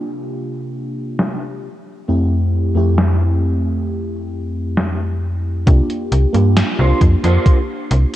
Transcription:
0.00 1.66 C3 medium
0.00 1.66 A#3 medium
0.00 1.66 D4 medium
0.00 1.66 F4 medium
0.00 1.66 G4 medium
1.19 snare loud
2.08 2.70 F2 medium
2.08 2.70 A3 medium
2.08 2.71 C4 medium
2.08 2.71 E4 medium
2.08 2.71 G4 medium
2.74 5.61 F2 medium
2.74 5.61 A3 medium
2.74 5.61 C4 medium
2.74 5.62 E4 medium
2.74 5.62 G4 loud
2.98 snare loud
4.77 snare loud
5.66 5.81 C2 loud
5.66 6.29 A#3 medium
5.66 6.29 D4 medium
5.66 6.29 F4 medium
5.66 6.29 G4 medium
5.66 kick loud
5.66 closed hi-hat medium
5.90 closed hi-hat soft
6.12 6.26 C2 medium
6.12 closed hi-hat medium
6.33 6.63 G2 medium
6.33 8.16 A#3 medium
6.33 8.16 D4 medium
6.33 8.16 F4 medium
6.33 8.16 G4 loud
6.33 closed hi-hat medium
6.57 snare loud
6.57 closed hi-hat medium
6.79 6.93 C2 loud
6.79 7.01 D4 medium
6.79 7.01 F4 medium
6.79 7.01 A#4 medium
6.79 7.01 C5 loud
7.01 7.16 F2 medium
7.01 kick medium
7.01 closed hi-hat medium
7.23 7.38 F2 loud
7.23 7.57 D4 loud
7.23 7.57 F4 loud
7.23 7.57 A#4 loud
7.23 7.57 C5 loud
7.23 closed hi-hat medium
7.46 kick loud
7.46 closed hi-hat medium
7.90 8.05 C2 loud
7.90 muted clean electric guitar stroke loud
7.90 closed hi-hat medium

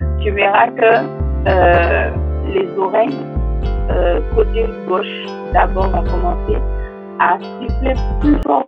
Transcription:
0.00 0.35 D2 loud
0.00 0.44 D3 loud
0.00 3.59 D3 medium
0.00 0.44 A3 loud
0.00 3.59 C4 medium
0.00 3.59 D4 medium
0.00 0.45 F4 loud
0.00 8.19 F4 medium
0.00 0.45 G4 loud
0.00 1.72 G4 medium
0.00 0.46 C5 loud
0.00 0.46 E5 loud
0.92 1.37 D3 medium
0.92 1.37 A3 medium
0.92 1.37 F4 medium
0.92 1.38 G4 medium
0.92 1.38 C5 medium
0.92 1.39 E5 medium
1.20 1.44 C2 loud
1.46 1.60 D2 loud
1.46 1.68 D3 medium
1.46 1.69 A3 medium
1.46 1.69 F4 medium
1.46 1.70 G4 medium
1.46 1.70 C5 medium
1.46 1.70 E5 medium
1.62 1.73 C2 loud
1.73 2.11 D2 loud
1.73 2.60 D3 loud
1.73 2.61 A3 loud
1.73 2.61 F4 loud
1.73 2.62 G4 loud
1.73 3.61 A4 loud
1.73 2.62 C5 loud
1.73 1.82 C#5 loud
1.83 2.66 D5 loud
2.16 2.51 D2 medium
3.08 3.53 D3 medium
3.08 3.53 A3 medium
3.08 3.54 F4 medium
3.08 3.54 G4 medium
3.08 3.54 C5 medium
3.08 3.55 F5 loud
3.36 3.60 A1 loud
3.62 3.76 G1 loud
3.62 4.50 G3 medium
3.62 8.19 G3 medium
3.62 4.50 G4 medium
3.62 5.77 A4 medium
3.62 4.51 A4 medium
3.62 8.19 B4 loud
3.62 4.51 B4 medium
3.62 4.52 F5 loud
3.78 3.89 F1 medium
3.90 4.28 G1 loud
4.32 4.67 G1 loud
5.24 5.69 G3 medium
5.24 5.70 G4 medium
5.24 5.70 A4 medium
5.24 5.71 B4 medium
5.24 5.71 G5 medium
5.52 5.76 F1 medium
5.78 5.93 G1 loud
5.78 6.01 G3 medium
5.78 6.01 G4 medium
5.78 8.20 G4 medium
5.78 6.02 A4 medium
5.78 6.02 B4 medium
5.78 6.03 F5 medium
5.94 6.05 F1 loud
6.05 6.44 G1 loud
6.05 6.93 G3 loud
6.05 6.93 G4 loud
6.05 6.94 A4 loud
6.05 6.94 B4 loud
6.05 6.95 E5 loud
6.48 6.83 G1 loud
7.40 7.85 G3 medium
7.40 7.86 G4 medium
7.40 7.86 A4 medium
7.40 7.87 B4 medium
7.40 7.68 F5 medium
7.69 7.93 A1 loud
7.69 7.94 F5 medium
7.94 8.09 G1 loud
7.94 8.17 G3 medium
7.94 8.18 G4 medium
7.94 8.18 A4 medium
7.94 8.19 B4 medium
7.94 8.19 G5 medium
7.94 8.21 A5 medium
8.10 8.21 F1 loud
8.21 8.43 F1 loud
8.21 8.43 F3 loud
8.21 8.43 F3 medium
8.21 8.43 A3 medium
8.21 8.43 C#4 medium
8.21 8.43 D#4 medium
8.21 8.43 F4 loud
8.21 8.43 G#4 loud
8.21 8.43 A4 loud
8.21 8.43 C#5 loud
8.21 8.43 D#5 loud
8.21 8.43 G#5 medium

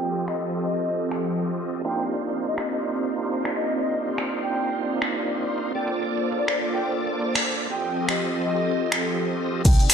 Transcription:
0.00 1.83 F3 medium
0.00 1.82 C4 medium
0.00 1.83 C4 medium
0.00 1.82 F4 medium
0.00 1.82 G4 medium
0.00 5.71 G4 medium
0.00 1.82 A4 medium
0.00 1.83 A4 medium
0.00 1.82 D#5 medium
0.00 0.25 G5 medium
0.28 0.44 D#5 medium
0.28 finger snap medium
0.63 1.12 D#5 medium
1.11 finger snap medium
1.85 5.73 A#3 medium
1.85 5.71 C4 medium
1.85 5.72 D4 medium
1.85 5.72 D#4 medium
1.85 5.72 F4 medium
1.85 5.72 C5 medium
1.85 7.66 D5 medium
1.85 2.03 G5 medium
2.48 2.56 D#5 medium
2.58 2.67 D#5 medium
2.58 finger snap medium
2.73 2.79 D#5 medium
3.45 finger snap medium
3.56 3.74 D#5 medium
3.80 3.98 D#5 medium
4.18 finger snap medium
4.43 4.92 G5 medium
5.02 finger snap medium
5.75 7.68 A#3 medium
5.75 7.68 D4 medium
5.75 7.68 F4 medium
5.75 7.68 A4 medium
5.75 7.68 C5 medium
5.75 7.68 D5 medium
5.75 5.93 G5 medium
6.38 6.46 D5 medium
6.48 6.57 D5 medium
6.48 finger snap medium
6.63 6.69 D5 medium
6.73 6.91 G5 medium
7.35 finger snap medium
7.70 9.63 F3 medium
7.70 9.63 C4 medium
7.70 9.63 F4 medium
7.70 9.63 G4 medium
7.70 9.63 A4 medium
7.70 9.63 D#5 medium
7.70 8.06 G5 medium
8.09 8.25 D#5 medium
8.09 finger snap medium
8.43 8.92 D#5 medium
8.92 finger snap medium
9.65 9.75 C2 loud
9.65 9.93 C3 medium
9.65 9.93 G3 medium
9.65 9.93 D#4 loud
9.65 9.93 D5 medium
9.65 9.83 G5 medium
9.65 kick loud
9.65 closed hi-hat medium
9.65 mid tom medium
9.65 crash loud
9.65 shaker medium
9.80 shaker soft
9.89 9.93 C4 medium
9.89 9.93 D#4 medium
9.89 9.93 F4 medium
9.89 9.93 A#4 medium
9.89 9.93 D5 medium
9.89 finger snap medium
9.89 open hi-hat medium
9.89 shaker medium

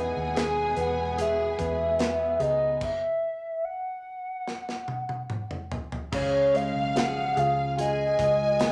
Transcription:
0.00 0.12 E2 loud
0.00 2.78 B2 medium
0.00 2.78 G#3 medium
0.00 1.54 B3 medium
0.00 1.99 B3 medium
0.00 2.78 B3 medium
0.00 0.77 D#4 medium
0.00 2.77 E4 medium
0.00 0.36 G#4 medium
0.00 2.78 G#4 medium
0.00 0.41 F#5 loud
0.00 2.77 G#5 medium
0.17 0.73 D#2 medium
0.35 1.16 G#4 medium
0.35 1.17 G#4 medium
0.35 snare loud
0.35 closed hi-hat medium
0.39 0.82 G#5 loud
0.76 1.55 E2 loud
0.76 1.96 B4 medium
0.76 closed hi-hat medium
0.81 1.23 F#5 loud
1.17 2.38 G#4 medium
1.17 2.89 G#4 medium
1.17 2.44 E5 medium
1.17 closed hi-hat medium
1.58 2.36 E2 medium
1.58 2.77 B3 medium
1.58 kick medium
1.58 closed hi-hat medium
1.98 2.89 B3 medium
1.98 2.78 B4 medium
1.98 snare loud
1.98 closed hi-hat medium
2.40 2.78 C#2 medium
2.40 2.89 D#4 medium
2.40 2.79 G#4 medium
2.40 2.82 D#5 medium
2.40 closed hi-hat medium
2.81 3.66 E5 loud
2.81 kick loud
2.81 crash medium
3.65 5.72 F#5 medium
4.48 snare medium
4.69 snare medium
4.88 high tom medium
5.09 high tom medium
5.30 mid tom medium
5.51 mid tom medium
5.72 floor tom medium
5.92 floor tom medium
6.12 6.74 C#2 loud
6.12 8.71 C#3 medium
6.12 6.95 G#4 medium
6.12 6.58 C#5 loud
6.12 7.74 F5 loud
6.12 kick loud
6.12 crash loud
6.54 8.15 G#3 medium
6.54 7.00 F5 loud
6.54 closed hi-hat medium
6.74 7.32 B1 loud
6.96 8.56 F3 medium
6.96 7.77 G#4 medium
6.96 7.40 F#5 loud
6.96 snare loud
6.96 closed hi-hat medium
7.36 8.15 C#2 loud
7.36 8.18 F4 medium
7.36 8.58 G#4 medium
7.36 7.79 F5 loud
7.36 closed hi-hat medium
7.77 8.71 F4 medium
7.77 8.71 G#4 medium
7.77 8.71 D#5 loud
7.77 8.71 G#5 loud
7.77 closed hi-hat loud
8.19 8.71 C#2 loud
8.19 8.71 G#3 medium
8.19 8.71 F4 medium
8.19 kick medium
8.19 closed hi-hat medium
8.60 8.71 B3 medium
8.60 8.71 G#4 medium
8.60 snare loud
8.60 closed hi-hat loud

